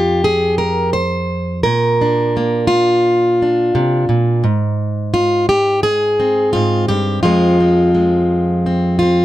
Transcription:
0.00 1.65 F2 medium
0.00 0.24 F4 medium
0.00 0.94 G4 medium
0.24 0.58 G#4 medium
0.58 0.93 A#4 medium
0.93 1.63 C5 medium
1.63 3.74 A#2 medium
1.63 2.67 A#4 medium
2.01 3.40 D4 soft
2.37 4.41 A#3 soft
2.67 4.43 F4 medium
3.42 4.41 D4 soft
3.75 4.09 C3 medium
4.09 4.44 A#2 medium
4.44 6.53 G#2 medium
5.14 5.49 F4 medium
5.49 5.83 G4 medium
5.83 6.52 G#4 loud
6.20 7.25 C4 soft
6.53 6.89 G#2 medium
6.53 6.88 F4 medium
6.88 7.23 G2 medium
6.88 7.22 G4 medium
7.23 9.24 F2 medium
7.23 9.24 F3 soft
7.23 7.93 G#3 soft
7.23 7.59 C4 soft
7.23 8.98 F4 medium
7.60 8.65 C4 soft
7.95 9.24 G#3 soft
8.66 9.01 C4 soft
8.99 9.24 C4 soft
8.99 9.24 F4 medium

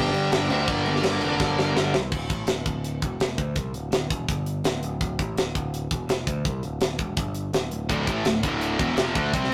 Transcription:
0.00 0.12 G1 loud
0.00 0.47 G2 medium
0.00 0.48 G2 loud
0.00 0.49 D3 medium
0.00 0.49 D3 loud
0.00 0.50 G3 loud
0.00 0.46 D4 loud
0.00 0.51 G5 loud
0.13 0.29 G2 medium
0.13 crash medium
0.31 0.47 G1 medium
0.31 snare loud
0.31 crash medium
0.49 0.65 D2 loud
0.49 1.02 G2 loud
0.49 1.03 D3 medium
0.49 1.04 G3 loud
0.49 0.68 C4 medium
0.49 0.69 E5 loud
0.49 crash medium
0.67 0.84 G1 loud
0.67 1.76 A#3 medium
0.67 1.76 D5 medium
0.67 kick loud
0.67 crash medium
0.86 1.02 G1 medium
0.86 crash medium
0.96 snare soft
1.03 1.19 G1 loud
1.03 1.92 G2 medium
1.03 1.94 D3 medium
1.03 snare loud
1.03 crash medium
1.07 1.94 G3 medium
1.21 1.37 F1 medium
1.21 crash medium
1.40 1.56 G1 loud
1.40 kick loud
1.40 snare medium
1.57 1.74 G1 medium
1.57 snare medium
1.75 1.91 G1 medium
1.75 snare loud
1.94 2.10 C2 medium
1.94 snare loud
2.12 2.28 D1 medium
2.12 kick medium
2.12 crash medium
2.30 2.47 A1 medium
2.30 kick medium
2.30 closed hi-hat medium
2.47 2.65 D1 medium
2.47 snare loud
2.47 closed hi-hat medium
2.65 2.99 D1 medium
2.65 kick medium
2.65 closed hi-hat medium
2.84 closed hi-hat medium
3.02 3.19 E1 medium
3.02 kick loud
3.02 closed hi-hat medium
3.20 3.37 F1 medium
3.20 snare loud
3.20 closed hi-hat medium
3.38 3.55 D2 medium
3.38 kick loud
3.38 closed hi-hat medium
3.55 3.72 C2 medium
3.55 kick medium
3.55 closed hi-hat medium
3.73 3.90 D1 medium
3.73 closed hi-hat medium
3.91 4.08 D1 medium
3.91 snare loud
3.91 closed hi-hat medium
4.10 4.27 E1 medium
4.10 kick loud
4.10 closed hi-hat medium
4.28 4.62 G1 medium
4.28 kick loud
4.28 closed hi-hat medium
4.46 closed hi-hat medium
4.64 4.81 D1 medium
4.64 snare loud
4.64 closed hi-hat medium
4.82 4.99 D1 medium
4.82 closed hi-hat medium
5.00 5.17 D1 medium
5.00 kick medium
5.00 closed hi-hat medium
5.19 5.36 A1 medium
5.19 kick loud
5.19 closed hi-hat medium
5.36 5.53 D1 medium
5.36 snare loud
5.36 closed hi-hat medium
5.55 5.88 D1 medium
5.55 kick medium
5.55 closed hi-hat medium
5.74 closed hi-hat medium
5.91 6.07 E1 medium
5.91 kick loud
5.91 closed hi-hat medium
6.08 6.25 F1 medium
6.08 snare loud
6.08 closed hi-hat medium
6.27 6.44 D2 medium
6.27 kick loud
6.27 closed hi-hat medium
6.45 6.61 C2 medium
6.45 kick medium
6.45 closed hi-hat medium
6.63 6.79 D1 medium
6.63 closed hi-hat medium
6.81 6.97 D1 medium
6.81 snare loud
6.81 closed hi-hat medium
6.99 7.15 E1 medium
6.99 kick loud
6.99 closed hi-hat medium
7.17 7.50 G1 medium
7.17 kick loud
7.17 closed hi-hat medium
7.34 closed hi-hat medium
7.53 7.70 D1 medium
7.53 snare loud
7.53 closed hi-hat medium
7.71 7.88 D1 medium
7.71 closed hi-hat medium
7.89 8.06 D1 medium
7.89 8.06 D2 medium
7.89 8.05 A2 medium
7.89 8.07 D3 medium
7.89 kick medium
7.89 closed hi-hat medium
8.07 8.24 A1 medium
8.07 8.24 A2 medium
8.07 8.24 E3 medium
8.07 8.25 A3 loud
8.07 kick medium
8.07 closed hi-hat medium
8.25 8.42 D1 medium
8.25 8.39 D2 medium
8.25 8.40 A2 medium
8.25 snare loud
8.25 closed hi-hat medium
8.43 8.77 D1 medium
8.43 8.78 D2 medium
8.43 8.79 A2 medium
8.43 8.79 D3 medium
8.43 kick loud
8.43 closed hi-hat medium
8.61 closed hi-hat medium
8.79 8.96 E1 medium
8.79 8.96 E2 medium
8.79 8.97 B2 medium
8.79 8.97 E3 medium
8.79 kick loud
8.79 closed hi-hat medium
8.96 9.14 F1 medium
8.96 9.14 F2 medium
8.96 9.15 C3 loud
8.96 9.15 F3 loud
8.96 snare loud
8.96 closed hi-hat medium
9.15 9.32 D2 medium
9.15 9.32 D3 medium
9.15 9.33 A3 medium
9.15 9.33 D4 loud
9.15 kick loud
9.15 closed hi-hat medium
9.33 9.50 C2 medium
9.33 9.50 C3 medium
9.33 9.51 G3 medium
9.33 9.51 C4 loud
9.33 kick loud
9.33 closed hi-hat medium
9.44 snare soft
9.51 9.54 D2 medium

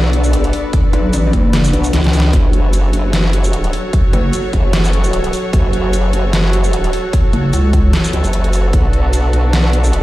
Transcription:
0.00 0.52 B1 loud
0.00 2.29 B3 medium
0.00 2.33 D4 medium
0.00 2.29 F#4 medium
0.00 2.29 A4 medium
0.00 3.81 B4 medium
0.00 2.29 D5 medium
0.00 2.87 B5 medium
0.13 closed hi-hat medium
0.24 shaker medium
0.33 closed hi-hat medium
0.44 closed hi-hat soft
0.53 open hi-hat medium
0.73 kick loud
0.73 closed hi-hat medium
0.93 1.12 B1 loud
0.93 closed hi-hat medium
1.13 1.32 A1 loud
1.13 closed hi-hat medium
1.13 shaker medium
1.33 1.72 F#1 loud
1.33 kick medium
1.33 closed hi-hat medium
1.53 snare loud
1.53 closed hi-hat medium
1.64 shaker medium
1.73 1.92 B1 loud
1.73 closed hi-hat medium
1.84 closed hi-hat soft
1.84 shaker medium
1.93 2.32 C#2 loud
1.93 snare medium
1.93 closed hi-hat medium
2.04 snare medium
2.04 closed hi-hat soft
2.13 open hi-hat medium
2.13 shaker medium
2.20 snare medium
2.33 2.92 F#1 loud
2.33 8.69 F#3 medium
2.33 10.02 F#4 medium
2.33 9.28 F#4 medium
2.33 10.02 A4 medium
2.33 8.69 C#5 medium
2.33 kick loud
2.33 closed hi-hat medium
2.53 closed hi-hat medium
2.58 9.63 C#5 loud
2.64 10.02 A5 medium
2.73 closed hi-hat medium
2.73 shaker medium
2.93 3.72 F#1 loud
2.93 closed hi-hat medium
3.13 snare loud
3.13 closed hi-hat medium
3.33 closed hi-hat medium
3.44 shaker medium
3.53 closed hi-hat medium
3.64 closed hi-hat soft
3.73 open hi-hat medium
3.93 kick loud
3.93 closed hi-hat medium
4.13 4.32 F#1 loud
4.13 closed hi-hat medium
4.33 closed hi-hat medium
4.33 shaker medium
4.53 5.32 F#1 loud
4.53 kick medium
4.53 closed hi-hat medium
4.73 snare loud
4.73 closed hi-hat medium
4.84 shaker medium
4.93 closed hi-hat medium
5.04 closed hi-hat soft
5.04 shaker medium
5.13 closed hi-hat medium
5.24 closed hi-hat soft
5.33 open hi-hat medium
5.33 shaker soft
5.53 6.12 F#1 loud
5.53 kick loud
5.53 closed hi-hat medium
5.73 closed hi-hat medium
5.93 closed hi-hat medium
5.93 shaker medium
6.13 6.92 F#1 loud
6.13 closed hi-hat medium
6.33 snare loud
6.33 closed hi-hat medium
6.53 closed hi-hat medium
6.64 shaker medium
6.73 closed hi-hat medium
6.84 closed hi-hat soft
6.93 open hi-hat medium
7.13 kick loud
7.13 closed hi-hat medium
7.33 7.52 F#1 loud
7.33 closed hi-hat medium
7.53 7.92 C#2 loud
7.53 closed hi-hat medium
7.53 shaker medium
7.73 kick medium
7.73 closed hi-hat medium
7.93 snare loud
7.93 closed hi-hat medium
8.04 shaker medium
8.13 8.22 C#2 medium
8.13 closed hi-hat medium
8.24 8.72 F#1 loud
8.24 closed hi-hat soft
8.24 shaker medium
8.33 closed hi-hat medium
8.44 closed hi-hat soft
8.53 open hi-hat medium
8.53 shaker soft
8.73 9.32 B1 loud
8.73 10.02 B3 medium
8.73 10.02 D4 medium
8.73 kick loud
8.73 closed hi-hat medium
8.83 10.02 B4 medium
8.93 closed hi-hat medium
9.13 closed hi-hat medium
9.13 shaker medium
9.33 10.02 B1 loud
9.33 closed hi-hat medium
9.53 snare loud
9.53 closed hi-hat medium
9.73 closed hi-hat medium
9.84 shaker medium
9.93 closed hi-hat medium

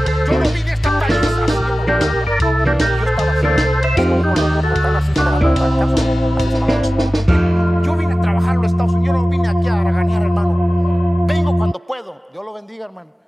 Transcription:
0.06 0.44 D2 medium
0.06 0.43 A4 medium
0.06 0.43 C5 medium
0.06 kick soft
0.06 ride medium
0.30 0.43 D3 medium
0.30 0.43 A3 medium
0.30 0.44 C4 medium
0.30 0.44 F#4 medium
0.30 snare soft
0.44 0.83 A1 medium
0.44 kick soft
0.44 snare medium
0.44 hi-hat pedal medium
0.44 ride medium
0.83 1.21 G1 medium
0.83 1.00 D4 medium
0.83 1.00 G4 medium
0.83 kick soft
0.83 ride medium
1.01 1.09 G#4 medium
1.09 1.22 F3 medium
1.09 1.22 A#3 medium
1.09 1.22 D4 medium
1.09 1.46 F4 medium
1.09 1.50 A4 medium
1.09 snare medium
1.22 1.60 A1 medium
1.22 kick soft
1.22 snare medium
1.22 hi-hat pedal medium
1.22 ride medium
1.47 1.85 G4 medium
1.47 1.87 A#4 loud
1.47 snare medium
1.47 ride medium
1.60 1.99 A#1 medium
1.87 2.00 F3 medium
1.87 2.00 A#3 medium
1.87 2.00 D4 medium
1.87 2.24 G4 medium
1.87 2.24 A#4 loud
2.01 2.13 D2 medium
2.01 kick soft
2.01 snare medium
2.01 hi-hat pedal medium
2.01 ride medium
2.13 2.26 A#1 soft
2.27 2.39 G1 medium
2.27 2.39 A#4 medium
2.27 2.39 D5 medium
2.40 2.78 C2 medium
2.40 2.64 E4 medium
2.40 2.64 A4 medium
2.40 kick soft
2.40 ride medium
2.65 2.78 E3 medium
2.65 2.78 A#3 medium
2.65 2.78 D4 medium
2.65 2.73 G4 medium
2.65 2.73 A#4 medium
2.79 3.17 A#1 medium
2.79 3.03 G4 medium
2.79 3.06 A#4 medium
2.79 kick soft
2.79 snare medium
2.79 hi-hat pedal medium
2.79 ride medium
3.06 3.41 A4 medium
3.06 3.41 C5 medium
3.18 3.56 D2 medium
3.18 kick soft
3.18 ride medium
3.43 3.55 E3 medium
3.43 3.56 A#3 medium
3.43 3.56 D4 medium
3.43 3.80 A4 medium
3.43 3.83 C5 medium
3.57 3.95 C2 medium
3.57 kick soft
3.57 snare medium
3.57 hi-hat pedal medium
3.57 ride medium
3.83 3.96 C5 medium
3.83 3.97 E5 medium
3.83 ride soft
3.97 4.34 F2 medium
3.97 4.19 F3 medium
3.97 4.19 A3 medium
3.97 4.21 C4 medium
3.97 4.19 D#4 medium
3.97 4.23 F4 medium
3.97 4.19 G4 medium
3.97 kick soft
3.97 ride medium
4.24 4.36 D#4 medium
4.24 4.35 G4 medium
4.35 4.73 D#2 medium
4.35 4.60 D#4 medium
4.35 4.60 G4 loud
4.35 kick soft
4.35 snare medium
4.35 hi-hat pedal medium
4.35 ride medium
4.63 4.99 F#4 medium
4.63 4.99 A4 medium
4.75 5.13 D2 medium
4.75 kick soft
4.75 ride medium
5.15 5.54 C#2 medium
5.15 5.41 D4 medium
5.15 5.40 F#4 medium
5.15 kick soft
5.15 snare medium
5.15 hi-hat pedal soft
5.15 ride medium
5.41 5.54 A#3 medium
5.41 5.54 D4 medium
5.41 5.54 E4 medium
5.41 7.09 E4 medium
5.41 kick soft
5.45 7.10 C4 medium
5.56 5.96 C2 medium
5.56 kick soft
5.56 ride medium
5.97 6.38 A#1 medium
5.97 kick soft
5.97 snare medium
5.97 hi-hat pedal medium
5.97 ride medium
6.39 6.82 A1 medium
6.39 kick soft
6.39 ride medium
6.54 snare soft
6.68 6.82 A#3 medium
6.68 6.82 D4 medium
6.68 6.83 E4 medium
6.68 snare soft
6.83 7.27 G1 medium
6.83 hi-hat pedal medium
6.99 snare medium
7.14 snare medium
7.28 11.71 F2 medium
7.28 11.81 F3 medium
7.28 11.82 A3 medium
7.28 11.83 D#4 medium
7.28 11.71 F4 medium
7.28 11.83 G4 medium
7.28 kick medium
7.28 crash medium
7.58 cymbal swell soft

